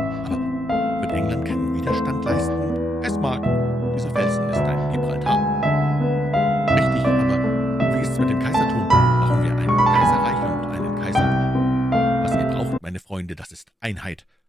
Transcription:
Already playing: A1 E5
0.31 C4
0.69 A3 F5
1.10 E2 E5
1.50 C4
1.87 A3 C5
2.26 E2 D5
2.69 B3
3.08 G#3
3.43 B2 E5
3.82 B3
4.16 G#3 D5
4.53 D2 E5
4.93 B3
5.26 G#3 G#5
5.63 D3 E5
6.00 B3
6.34 G#3 F5
6.68 C2 E5
7.05 C4 D5
7.44 A3
7.80 C3 E5
8.19 C4
8.54 A3 A5
8.90 B1 B5
9.30 D4
9.67 G#3 C#6
9.78 B5
9.86 A5
9.95 B5
10.01 B2 G#5
10.42 D4
10.79 G#3
11.15 C2 G5
11.55 C4
11.92 A3 F5
12.31 C3 E5
12.73 C4

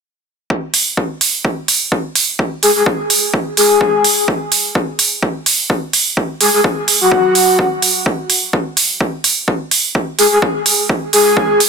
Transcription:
0.50 kick
0.74 open hi-hat
0.97 kick
1.21 open hi-hat
1.45 kick
1.68 open hi-hat
1.92 kick
2.15 open hi-hat
2.39 kick
2.63 G#4, open hi-hat
2.76 G#4
2.86 kick
3.10 open hi-hat
3.34 kick
3.57 G#4, open hi-hat
3.81 kick
4.04 open hi-hat
4.28 kick
4.52 open hi-hat
4.75 kick
4.99 open hi-hat
5.23 kick
5.46 open hi-hat
5.70 kick
5.93 open hi-hat
6.17 kick
6.41 G#4, open hi-hat
6.54 G#4
6.64 kick
6.88 open hi-hat
7.01 F#4
7.12 kick
7.35 open hi-hat
7.59 kick
7.82 open hi-hat
8.06 kick
8.30 open hi-hat
8.53 kick
8.77 open hi-hat
9.01 kick
9.24 open hi-hat
9.48 kick
9.71 open hi-hat
9.95 kick
10.19 G#4, open hi-hat
10.32 G#4
10.42 kick
10.66 open hi-hat
10.89 kick
11.13 G#4, open hi-hat
11.37 kick
11.60 open hi-hat

